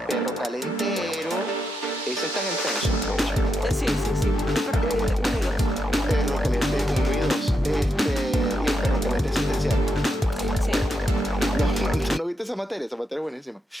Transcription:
Already playing: G3 A#3 A4, riser
0.11 G1 G3 A#3 D4 A4, kick, closed hi-hat
0.28 closed hi-hat
0.36 closed hi-hat
0.45 kick, closed hi-hat
0.62 G3 A#3 D4 A4, closed hi-hat
0.79 G3 A#3 D4 A4, kick, closed hi-hat
0.96 G2, closed hi-hat
1.13 kick, closed hi-hat
1.22 closed hi-hat
1.31 G1 G3 A#3 D4 A4, open hi-hat
1.48 G3 A#3 D4 A4
1.82 G3 A#3 D4 A4
2.16 G3 A#3 D4 A4
2.33 G3 A#3 D4 A4
2.51 G3 A#3 D4 A4
2.59 snare
2.68 G3 A#3 D4 A4, snare
2.76 snare
2.85 G1 G3 A#3 D4 A4, kick, closed hi-hat, ride
2.94 snare
3.02 snare, closed hi-hat, ride
3.19 snare, closed hi-hat, ride
3.36 G3 A#3 D4 A4, kick, closed hi-hat, ride
3.45 snare
3.54 closed hi-hat, ride
3.62 closed hi-hat
3.71 G1, kick, closed hi-hat, ride
3.79 closed hi-hat
3.88 snare, closed hi-hat, ride
3.96 snare
4.05 open hi-hat, ride
4.14 snare
4.22 G1 G3 A#3 D4 A4, kick, closed hi-hat, ride
4.39 closed hi-hat, ride
4.48 snare
4.56 snare, closed hi-hat, ride
4.65 closed hi-hat
4.74 G1 G3 A#3 D4 A4, kick, closed hi-hat, ride
4.91 closed hi-hat, ride
4.99 snare, closed hi-hat
5.08 kick, closed hi-hat, ride
5.16 closed hi-hat
5.25 snare, closed hi-hat, ride
5.34 kick, snare
5.42 snare, open hi-hat, ride
5.51 snare
5.59 G1 G3 A#3 D4 A4, kick, closed hi-hat, ride
5.68 snare
5.76 snare, closed hi-hat, ride
5.94 snare, closed hi-hat, ride
6.11 G3 A#3 D4 A4, kick, closed hi-hat, ride
6.19 snare
6.28 closed hi-hat, ride
6.36 closed hi-hat
6.45 G1, kick, closed hi-hat, ride
6.54 closed hi-hat
6.62 snare, closed hi-hat, ride
6.71 snare
6.79 snare, open hi-hat, ride
6.88 snare, ride
6.96 G1 G3 A#3 D4 A4, kick, snare, closed hi-hat, ride
7.05 snare, ride
7.14 closed hi-hat, ride
7.22 snare
7.31 snare, closed hi-hat, ride
7.39 closed hi-hat
7.48 F1, kick, closed hi-hat, ride
7.65 G1, closed hi-hat, ride
7.74 snare, closed hi-hat
7.82 kick, closed hi-hat, ride
7.91 closed hi-hat
7.99 snare, closed hi-hat, ride
8.08 kick, snare
8.16 snare, open hi-hat, ride
8.25 snare
8.33 G1 G3 A#3 D4 A4, kick, closed hi-hat, ride
8.42 snare
8.51 snare, closed hi-hat, ride
8.68 snare, closed hi-hat, ride
8.85 G3 A#3 D4 A4, kick, closed hi-hat, ride
8.94 snare
9.02 closed hi-hat, ride
9.11 closed hi-hat
9.19 G1, kick, closed hi-hat, ride
9.28 closed hi-hat
9.36 snare, closed hi-hat, ride
9.45 snare
9.54 open hi-hat, ride
9.62 snare
9.71 G1 G3 A#3 D4 A4, kick, closed hi-hat, ride
9.88 closed hi-hat, ride
9.96 snare
10.05 snare, closed hi-hat, ride
10.14 closed hi-hat
10.22 G1, kick, closed hi-hat, ride
10.39 closed hi-hat, ride
10.48 snare, closed hi-hat
10.56 kick, closed hi-hat, ride
10.65 closed hi-hat
10.74 snare, closed hi-hat, ride
10.82 kick, snare
10.91 snare, open hi-hat, ride
10.99 snare
11.08 G1 G3 A#3 D4 A4 A#4, kick, closed hi-hat, ride
11.16 snare
11.25 snare, closed hi-hat, ride
11.42 snare, closed hi-hat, ride
11.59 G3 A#3 D4 A4, kick, snare, closed hi-hat, ride
11.76 snare, closed hi-hat, ride
11.85 closed hi-hat
11.94 G1, kick, closed hi-hat, ride
12.02 snare, closed hi-hat
12.11 snare, closed hi-hat, ride

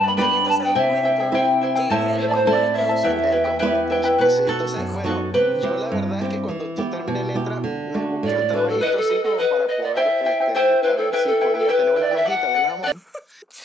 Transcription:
Already playing: G2
0.03 B4 D5 B5
0.17 B3 D4 G4 B4 D5 G5 B5
0.46 B4 D5 G5 A5 B5
0.60 B4 D5 G5 B5
0.75 C3 E4 G4 C5 E5 G5
1.03 E4 C5 E5 G5
1.20 E4 C5 G5
1.32 C4 E4 G4 C5 E5 G5
1.37 G5
1.61 E4 C5 E5 G5
1.75 E4 C5 G5
1.90 A2 E4 A4 C5 E5 A5
2.17 E4 C5 E5 A5
2.28 D5 A5
2.32 E4 C5
2.46 C4 E4 A4 C5 E5 A5
2.50 D5
2.74 E4 C5 E5 A5
2.89 E4 C5 A5
3.03 E2 E4 G4 B4 E5 G5
3.31 E4 B4 E5 G5
3.44 E4 B4 G5
3.59 B3 E4 G4 B4 E5 G5
3.90 E4 B4 E5 G5
4.04 E4 B4 G5
4.18 B2 F#4 B4
4.47 B3 D#4 F#4 A4
4.76 F#2
5.04 B3 D#4 F#4 A4
5.34 C3 G4 B4
5.62 C4 E4 G4
5.92 G2
6.21 C4 E4 G4
6.49 E3
6.78 B3 E4 G4
7.08 B2
7.34 B3 E4 G4
7.64 D3
7.94 A3 D4 F#4
8.23 A2 D5
8.52 A3 D4 F#4 B4
8.69 A4
8.81 B4 D#5 F#5
8.97 A4
9.09 B4 D#5 F#5
9.24 A4 D#5 F#5
9.38 B4 D#5 F#5
9.68 B4 D#5 F#5
9.82 D5 D#5 F#5
9.94 E4 G4 C5 E5 G5
10.25 E4 C5 E5 G5
10.40 E4 C5 G5
10.55 E4 G4 C5 E5 G5
10.82 E4 B4 C5 E5 G5
10.97 E4 A4 C5 G5
11.11 E4 G4 B4 E5 G5
11.27 A4
11.41 E4 B4 E5 G5
11.54 E4 B4 G5
11.58 A4
11.68 E4 G4 B4 E5 G5
11.96 E4 B4 E5 G5
12.00 D5
12.11 E4 B4 G5
12.16 E5
12.24 A4 D5 F#5
12.29 F#5
12.54 A4 D5 F#5
12.68 D5 F#5
12.83 A4 D5 F#5

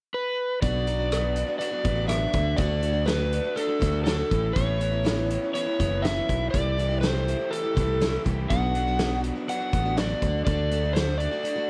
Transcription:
0.14 B4
0.62 B1 B2 F#3 B3 D4 F#4 D5, kick, closed hi-hat
0.86 F#3 B3 D4 F#4, closed hi-hat
0.99 B3 D4 F#4
1.11 B2 F#3 B3 D4 F#4, cross-stick, closed hi-hat
1.23 B3 D4 F#4
1.36 D4, closed hi-hat
1.47 B3 D4 F#4
1.59 F#3 B3 D4 F#4 D5, closed hi-hat
1.71 B3 D4 F#4
1.83 A1 F#3 B3 D4 F#4, kick, closed hi-hat
1.96 B3 D4 F#4
2.07 B2 F#3 B3 D4 F#4 E5, cross-stick, closed hi-hat
2.33 D2 D3 A3 D4 F#4, kick, closed hi-hat
2.57 D2 D3 A3 D4 F#4 D5, kick, closed hi-hat
2.81 D3 A3 D4 F#4, closed hi-hat
2.93 A3 D4 F#4
3.05 D3 A3 D4 F#4 B4, snare, closed hi-hat
3.18 A3 D4 F#4
3.33 D4, closed hi-hat
3.43 A3 D4 F#4
3.55 D3 A3 D4 F#4 A4, closed hi-hat
3.67 A3 D4 F#4
3.79 D2 D3 A3 D4 F#4, kick, closed hi-hat
3.92 A3 D4 F#4
4.04 D3 A3 D4 F#4 A4, snare, closed hi-hat
4.30 A1 A2 E3 B3 C#4 E4, kick, closed hi-hat
4.53 A1 A2 E3 B3 C#4 E4 C#5, kick, closed hi-hat
4.80 E3 B3 C#4 E4, closed hi-hat
4.91 B3 C#4 E4
5.03 A2 E3 B3 C#4 E4, snare, closed hi-hat
5.17 B3 C#4 E4
5.30 C#4, closed hi-hat
5.42 B3 C#4 E4
5.54 E3 B3 C#4 E4 C#5, closed hi-hat
5.67 B3 C#4 E4
5.79 F#1 E3 B3 C#4 E4, kick, closed hi-hat
5.91 B3 C#4 E4
6.02 A2 E3 B3 C#4 E4 E5, snare, closed hi-hat
6.28 B1 E3 B3 C#4 E4, kick, closed hi-hat
6.51 C2 C3 E3 A3 E4 G4 D5, kick, closed hi-hat
6.77 E3 A3 E4 G4, closed hi-hat
6.89 A3 E4 G4
7.01 C3 E3 A3 E4 G4 C5, snare, closed hi-hat
7.27 E4, closed hi-hat
7.39 A3 E4 G4
7.51 E3 A3 E4 G4 A4, closed hi-hat
7.63 A3 E4 G4
7.75 C2 E3 A3 E4 G4, kick, closed hi-hat
7.87 A3 E4 G4
8.00 C3 E3 A3 E4 G4, snare, closed hi-hat
8.24 C2 E3 A3 E4 G4, kick, closed hi-hat
8.50 B1 B2 F#3 B3 D4 F#4 F#5, kick, closed hi-hat
8.74 F#3 B3 D4 F#4, closed hi-hat
8.87 B3 D4 F#4
8.99 B2 F#3 B3 D4 F#4, snare, closed hi-hat
9.24 D4, closed hi-hat
9.35 B3 D4 F#4
9.48 F#3 B3 D4 F#4 F#5, closed hi-hat
9.60 B3 D4 F#4
9.71 A1 F#3 B3 D4 F#4, kick, closed hi-hat
9.85 B3 D4 F#4
9.97 B2 F#3 B3 D4 F#4 D5, snare, closed hi-hat
10.22 D2 D3 A3 D4 F#4, kick, closed hi-hat
10.45 D2 D3 A3 D4 F#4 D5, kick, closed hi-hat
10.71 D3 A3 D4 F#4, closed hi-hat
10.83 A3 D4 F#4
10.93 D3 A3 D4 F#4 C5, snare, closed hi-hat
11.07 A3 D4 F#4
11.18 D4 D5, closed hi-hat
11.31 A3 D4 F#4
11.43 D3 A3 D4 F#4, closed hi-hat
11.56 A3 D4 F#4

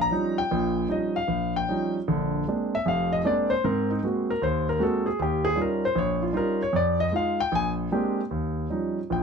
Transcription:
0.01 A#5
0.11 F3 G3 C#4 D#4
0.38 G5
0.51 A#1 A#2
0.88 F3 G3 C#4 D#4 D#5
1.16 F5
1.28 A#1
1.56 G5
1.69 F3 G3 C#4 D#4
2.08 A#1 D3
2.48 G#3 A#3 C4 D4
2.75 E5
2.86 F1 F2 F5
3.12 D#5
3.25 G#3 A#3 C4 D4 D5
3.50 C5
3.64 G#2 C4 A#4
3.90 D#4
4.03 G#3 A#3 C4 F#4
4.30 A#4
4.42 D#2 C5
4.69 A#4
4.79 G#3 A#3 C4 F#4 A4
5.06 G#4
5.19 D#2 G4
5.45 G#4
5.56 G3 C#4 D#4 F4
5.62 A#4
5.85 C5
5.95 A#1 C#5
6.22 F4
6.33 G3 C#4 D#4 F4
6.37 A#4
6.63 C#5
6.73 F2 D5
7.00 D#5
7.12 G#3 D#4 F4 F5
7.40 G5
7.52 A#1 G#5
7.92 G#3 A#3 C4 D4 G4
8.31 D#2
8.70 F3 G3 C#4 D#4
9.10 A#1 A#2 G5

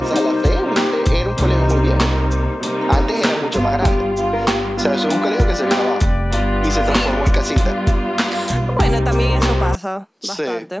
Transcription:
Already playing: C3 G3 A#3 D#4 F4 G4 C5
0.14 D#4, closed hi-hat
0.45 F4, kick, shaker
0.62 C3 G3 A#3 D#4
0.76 G4, snare, clap, closed hi-hat
1.06 A#1, kick, closed hi-hat, shaker
1.37 C2 C3 G3 A#3 D#4, closed hi-hat
1.69 shaker
2.00 snare, clap, closed hi-hat
2.31 shaker
2.61 C3 G3 A#3 D#4, closed hi-hat
2.92 kick, shaker
3.23 snare, clap, closed hi-hat
3.52 G1 G2 G3 B3 F4, closed hi-hat, shaker
3.82 G2 G3 B3 F4 G4, kick, closed hi-hat
4.16 G2 G3 B3 F4, shaker
4.33 A#4
4.47 G4, snare, clap, closed hi-hat
4.76 G2 G3 B3 F4 G4 B4 D5, shaker
5.09 D4, closed hi-hat
5.38 F4, kick, shaker
5.58 G2 G3 B3 F4
5.71 G4, snare, clap, closed hi-hat
6.00 F1, kick, closed hi-hat, shaker
6.31 G1 G2 G3 B3 F4, closed hi-hat
6.64 shaker
6.95 snare, clap, closed hi-hat
7.26 kick, shaker
7.56 G2 G3 B3 F4, kick, closed hi-hat
7.87 kick, closed hi-hat, shaker
8.18 snare, clap, closed hi-hat
8.48 B1, closed hi-hat, shaker
8.79 C2 C3 G3 A#3 D#4 G4 C5, kick, closed hi-hat
8.83 D#4
9.09 C3 G3 A#3 D#4, shaker
9.29 A#4
9.42 G4, snare, clap, closed hi-hat

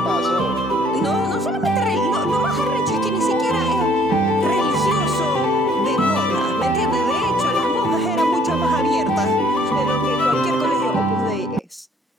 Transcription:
0.07 B3 E4 G4 D5 D6
0.25 E6
0.38 C2 C5 C6
0.53 D5 C6
0.58 C5
0.69 C4 E4 G4 B4 B5
0.85 A4 A5
1.01 G2 G4 G5 A5
1.32 B3 D4 G4
1.63 G2 G4 G5
1.82 A4 A5
1.93 B3 D4 G4 B4 B5
2.13 D5 D6
2.24 D2 B4 B5
2.43 D5 D6
2.56 B3 D4 G4 D5 D6
2.65 B4 B5
2.87 A2 A4 A5
2.94 C5 C6
3.18 C4 E4 A4 B4 B5
3.31 G5
3.37 A5
3.49 E2 C5 C6
3.68 B5
3.79 C4 E4 A4 A5
4.10 G2 G4 G5
4.27 A4 A5
4.42 B3 F4 G4 B4 B5
4.58 D5 D6
4.72 D2 B4 B5
4.88 D5 D6
5.00 D5 E5
5.05 B3 F4 G4 D6
5.11 B4 B5
5.35 C3 G4 G5
5.43 A4 A5
5.66 C4 E4 G4 B4 B5
5.84 C5 C6
5.98 G2 E5 E6
6.15 D5 D6
6.29 C4 E4 G4 C5 D6
6.35 C6
6.60 E2 G4 G5
6.76 A4 A5
6.91 B3 E4 G4 B4 B5
7.10 D5 D6
7.22 B1 B4 B5
7.39 D5 D6
7.53 B3 E4 G4 D5 D6
7.63 B4 B5
7.84 A2 A4 A5
8.15 C4 E4 A4 B4 B5
8.33 A5
8.47 E2 C5 C6
8.63 B4 B5
8.77 C4 E4 A4 A5
9.08 G2 G4 G5
9.24 A4 A5
9.38 B3 D4 G4 B4 B5
9.55 D5 D6
9.70 D2 B4 B5
9.86 D5 D6
10.01 B3 D4 G4 D5 D6
10.19 E5 E6
10.32 C3 C5 C6
10.50 C5 C6
10.63 C4 E4 G4 B4 B5
10.82 A5
10.94 G2 G4 G5
11.26 B3 D4 G4

